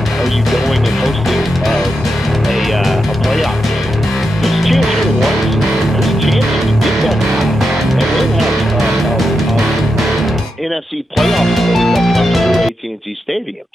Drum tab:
CC |----------------|x---------------|----------------|x---------------|
RD |----------------|----------------|----------------|----------------|
HH |o-o-o-o-o-o-o-o-|--o-o-o-o-o-o-o-|o-o-o-o-o-o-o-o-|--o-o-o-o-o-o-o-|
SD |----o-------o---|----o-------o---|----o-------o---|----o-------o---|
BD |o-o---ooo-o---oo|o-o---ooo-o---oo|o-o---ooo-o---oo|o-o---ooo-o---oo|

CC |----------------|x---------------|--------x-------|x---------------|
RD |----------------|----------------|----------------|--x-x-x-x-x-x-x-|
HH |o-o-o-o-o-o-o-o-|--o-o-o-o-o-o-o-|o-o-o-o---------|----------------|
SD |----o-------o---|----o-------o---|----o-----------|----o-------o---|
BD |o-o---ooo-o---oo|o-o---ooo-o---oo|o-o---ooo-------|o-o-o-o-o-o-o-o-|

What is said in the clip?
are you going and hosting um, a uh, a playoff game, but there's a chance you're the one seed. Mm-hmm. There's a chance you could get that by, and then have a, a, a NFC playoff slate that comes through AT&T Stadium.